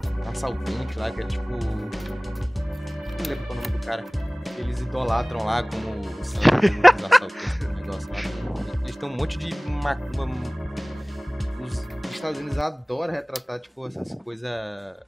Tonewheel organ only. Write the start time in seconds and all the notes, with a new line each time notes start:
0.03 G3 C#4 F#4 B4
0.97 G3 C#4 F#4 B4
2.55 G3 D4 E4 C5
3.50 G3 D4 E4 C5
4.13 G3 D4 E4 C5
4.44 G3 D4 E4 C5
4.75 G3 D4 E4 C5
5.06 G#3 D#4 F4 C#5
6.02 G#3 D#4 F4 C#5
7.60 G3 D4 E4 C5
8.55 G3 D4 E4 C5
9.18 G3 D4 E4 C5
9.50 G3 D4 E4 C5
9.81 G3 D4 E4 C5
10.12 G#3 D#4 F4 C#5
11.08 G#3 D#4 F4 C#5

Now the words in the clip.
assaltante lá, que é tipo. Não lembro qual é o nome do cara. Que eles idolatram lá como o santo dos assaltantes, do negócio lá. Com... Eles têm um monte de macumba. Os Estados Unidos adoram retratar, tipo, essas coisas